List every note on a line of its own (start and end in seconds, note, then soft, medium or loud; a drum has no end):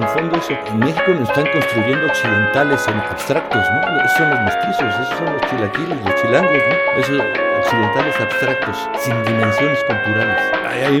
0.00 0.93 C#3 medium
0.00 0.99 E3 medium
0.00 0.01 G#3 medium
0.00 0.65 G#3 medium
0.00 0.02 A3 medium
0.00 0.66 A3 medium
0.00 0.03 C#4 medium
0.00 0.95 C#4 medium
0.00 0.66 C#4 medium
0.00 0.35 E4 loud
0.00 0.95 E4 medium
0.00 0.03 G#4 loud
0.00 5.40 G#4 medium
0.00 0.66 G#4 medium
0.00 kick medium
0.00 closed hi-hat medium
0.17 0.29 E2 medium
0.17 0.28 C#4 medium
0.17 closed hi-hat medium
0.33 0.43 E4 medium
0.33 snare loud
0.33 closed hi-hat loud
0.49 0.60 A2 loud
0.49 muted clean electric guitar stroke soft
0.49 kick loud
0.66 closed hi-hat medium
0.81 0.92 B1 medium
0.81 0.91 C#4 medium
0.81 snare soft
0.81 closed hi-hat medium
0.96 1.19 C#2 loud
0.96 3.50 C#3 medium
0.96 1.82 F3 medium
0.96 1.82 G#3 medium
0.96 2.86 G#3 medium
0.96 1.07 C4 medium
0.96 1.82 C#4 medium
0.96 3.49 F4 medium
0.96 1.82 G#4 medium
0.96 1.13 C#5 loud
0.96 kick loud
0.96 closed hi-hat medium
1.28 1.39 C#4 medium
1.28 1.96 C#5 loud
1.28 closed hi-hat medium
1.45 1.67 C#3 loud
1.45 muted clean electric guitar stroke soft
1.45 closed hi-hat soft
1.61 snare medium
1.61 closed hi-hat medium
1.77 1.88 C#4 medium
1.77 closed hi-hat soft
1.93 2.25 C#2 medium
1.93 2.25 C5 loud
1.93 muted clean electric guitar stroke soft
1.93 closed hi-hat medium
2.08 2.19 C#4 medium
2.08 closed hi-hat medium
2.24 2.56 D#2 loud
2.24 2.45 F3 medium
2.24 2.45 G#3 medium
2.24 2.46 C4 medium
2.24 2.46 C#4 medium
2.24 2.46 G#4 medium
2.24 2.61 C5 loud
2.24 muted clean electric guitar stroke soft
2.24 kick loud
2.24 closed hi-hat loud
2.56 2.78 C#2 medium
2.56 2.87 F3 medium
2.56 2.87 G#3 medium
2.56 2.88 C4 medium
2.56 2.88 C#4 medium
2.56 2.67 D#4 medium
2.56 2.88 G#4 medium
2.56 3.22 B4 medium
2.56 kick medium
2.56 closed hi-hat medium
2.72 2.83 C#4 medium
2.72 closed hi-hat medium
2.88 2.99 C#2 medium
2.88 3.39 F3 medium
2.88 3.39 G#3 medium
2.88 3.52 B3 medium
2.88 3.40 B3 medium
2.88 3.40 C#4 medium
2.88 2.98 D#4 medium
2.88 2.96 G4 medium
2.88 snare loud
2.88 closed hi-hat medium
2.97 3.43 G#4 medium
3.02 3.14 G#1 medium
3.02 closed hi-hat soft
3.19 3.31 F#1 medium
3.19 muted clean electric guitar stroke soft
3.19 kick medium
3.19 open hi-hat medium
3.35 3.47 F1 medium
3.35 3.46 C#4 medium
3.35 snare soft
3.35 closed hi-hat medium
3.51 3.85 F#1 loud
3.51 4.37 F#3 medium
3.51 5.41 G#3 medium
3.51 4.37 G#3 medium
3.51 3.62 A#3 loud
3.51 4.37 A#3 medium
3.51 5.41 A#3 medium
3.51 4.37 C#4 medium
3.51 4.37 F#4 medium
3.51 5.41 A#4 medium
3.51 3.82 F#5 loud
3.51 kick loud
3.51 closed hi-hat loud
3.83 3.93 C#4 medium
3.83 4.45 F#5 loud
3.83 closed hi-hat medium
3.99 4.11 G#1 loud
3.99 muted clean electric guitar stroke soft
3.99 closed hi-hat soft
4.15 muted clean electric guitar stroke soft
4.15 snare loud
4.15 closed hi-hat medium
4.31 4.43 F#1 medium
4.31 4.42 C#4 medium
4.31 closed hi-hat soft
4.46 4.69 F#2 medium
4.46 4.57 G#3 medium
4.46 4.78 F5 loud
4.46 closed hi-hat medium
4.63 kick medium
4.63 closed hi-hat medium
4.78 5.02 F2 medium
4.78 5.00 F3 medium
4.78 5.00 G#3 medium
4.78 4.89 A#3 loud
4.78 5.01 A#3 medium
4.78 5.01 C#4 medium
4.78 5.01 D#4 medium
4.78 5.16 F5 loud
4.78 kick loud
4.78 closed hi-hat loud
4.95 muted clean electric guitar stroke soft
5.11 5.43 C#2 medium
5.11 5.41 C#3 medium
5.11 5.43 F3 medium
5.11 5.43 G#3 medium
5.11 5.43 A#3 medium
5.11 5.43 D#4 medium
5.11 5.77 D5 medium
5.11 kick loud
5.11 closed hi-hat medium
5.26 5.37 C#4 medium
5.26 closed hi-hat medium
5.41 5.65 D2 medium
5.41 5.93 C#3 medium
5.41 5.93 D3 medium
5.41 5.93 F#3 medium
5.41 6.07 F#3 medium
5.41 5.93 A3 medium
5.41 6.06 A3 medium
5.41 5.53 D4 medium
5.41 5.49 E4 medium
5.41 6.07 F#4 medium
5.41 snare loud
5.41 closed hi-hat loud
5.49 5.97 F#4 medium
5.58 muted clean electric guitar stroke soft
5.58 closed hi-hat soft
5.74 5.97 B1 medium
5.74 open hi-hat medium
5.90 6.01 A3 medium
5.90 snare soft
5.90 closed hi-hat medium
6.06 6.29 C#2 loud
6.06 6.92 C#3 medium
6.06 8.60 C#3 medium
6.06 6.92 F3 medium
6.06 8.60 G#3 medium
6.06 6.93 G#3 medium
6.06 6.17 C4 medium
6.06 6.93 C#4 medium
6.06 8.60 F4 medium
6.06 6.93 F4 medium
6.06 6.38 C#5 loud
6.06 kick loud
6.06 closed hi-hat loud
6.38 6.49 C#4 medium
6.38 closed hi-hat medium
6.43 7.07 C#5 loud
6.54 6.77 C#3 medium
6.54 muted clean electric guitar stroke soft
6.54 closed hi-hat soft
6.71 snare loud
6.71 closed hi-hat medium
6.86 6.97 C#4 medium
6.86 closed hi-hat soft
7.02 7.25 C#2 medium
7.02 7.36 C5 loud
7.02 muted clean electric guitar stroke soft
7.02 closed hi-hat medium
7.18 7.29 C#4 medium
7.18 closed hi-hat medium
7.33 7.57 D#2 loud
7.33 7.55 C#3 medium
7.33 7.55 F3 medium
7.33 7.56 G#3 medium
7.33 7.55 C4 medium
7.33 7.56 F4 medium
7.33 muted clean electric guitar stroke soft
7.33 kick loud
7.33 closed hi-hat loud
7.38 7.66 C#5 loud
7.65 7.89 C#2 medium
7.65 8.30 C#3 medium
7.65 8.30 F3 medium
7.65 8.30 G#3 medium
7.65 8.30 C4 medium
7.65 7.77 D#4 medium
7.65 8.30 F4 medium
7.65 kick medium
7.65 closed hi-hat medium
7.70 8.02 A#4 loud
7.83 7.93 C#4 medium
7.83 closed hi-hat medium
7.99 8.09 D#4 loud
7.99 8.31 C5 loud
7.99 snare loud
7.99 closed hi-hat loud
8.15 8.26 C#2 medium
8.15 closed hi-hat soft
8.30 8.42 F1 loud
8.30 8.68 C5 medium
8.30 muted clean electric guitar stroke soft
8.30 kick medium
8.30 open hi-hat medium
8.46 8.57 F#1 medium
8.46 8.57 C#4 medium
8.46 snare soft
8.46 closed hi-hat medium
8.61 8.95 A1 loud
8.61 9.47 C#3 medium
8.61 9.88 C#3 medium
8.61 9.47 E3 medium
8.61 9.48 A3 medium
8.61 9.89 A3 medium
8.61 8.73 A3 loud
8.61 9.48 E4 medium
8.61 9.89 E4 medium
8.61 kick loud
8.61 closed hi-hat loud
8.66 8.98 A4 medium
8.79 closed hi-hat soft
8.94 9.04 G#3 medium
8.94 9.94 C#5 loud
8.94 closed hi-hat medium
9.10 9.21 G#1 medium
9.10 muted clean electric guitar stroke soft
9.10 snare soft
9.10 closed hi-hat soft
9.26 muted clean electric guitar stroke soft
9.26 snare loud
9.26 closed hi-hat medium
9.42 9.53 A1 medium
9.42 9.52 A3 medium
9.58 9.81 A2 loud
9.58 9.68 G#3 medium
9.58 closed hi-hat medium
9.74 closed hi-hat medium
9.89 10.12 G#1 loud
9.89 10.97 C3 medium
9.89 10.11 D#3 medium
9.89 10.11 F#3 medium
9.89 10.97 F#3 medium
9.89 10.11 G#3 medium
9.89 10.00 A#3 medium
9.89 10.11 C4 medium
9.89 10.97 D#4 medium
9.89 10.11 F#4 medium
9.89 10.87 C5 loud
9.89 kick loud
9.89 closed hi-hat loud
10.05 muted clean electric guitar stroke soft
10.05 closed hi-hat soft
10.21 10.44 G#1 medium
10.21 10.85 D#3 medium
10.21 10.86 F#3 medium
10.21 10.86 G#3 medium
10.21 10.86 C4 medium
10.21 10.28 F4 medium
10.21 kick medium
10.21 closed hi-hat medium
10.29 10.89 F#4 medium
10.36 10.47 C4 medium
10.36 closed hi-hat medium
10.52 10.76 F1 loud
10.52 10.63 D#4 medium
10.52 snare medium
10.52 closed hi-hat loud
10.69 muted clean electric guitar stroke soft
10.69 snare medium
10.85 10.97 C2 medium
10.85 snare medium
10.85 closed hi-hat medium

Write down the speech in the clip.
el fondo eso, en México nos están construyendo occidentales abstractos, ¿no? Esos son los mestizos, esos son los chilaquiles, los chilangos, ¿no? Esos occidentales abstractos, sin dimensiones culturales. Hay, hay